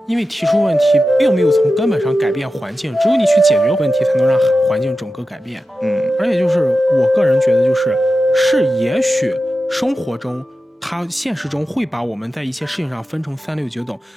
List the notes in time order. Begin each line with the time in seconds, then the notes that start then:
0.41 E5
0.73 D5
1.06 C5
1.38 A4
1.69 G4
1.76 A4
1.86 G4
1.92 A4
2.01 G4
2.94 E5
3.23 D5
3.78 D5
3.86 C5
5.76 C5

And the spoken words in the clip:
因为提出问题并没有从根本上改变环境，只有你去解决问题，才能让环境整个改变。嗯，而且就是我个人觉得，就是是也许生活中。他现实中会把我们在一些事情上分成三六九等，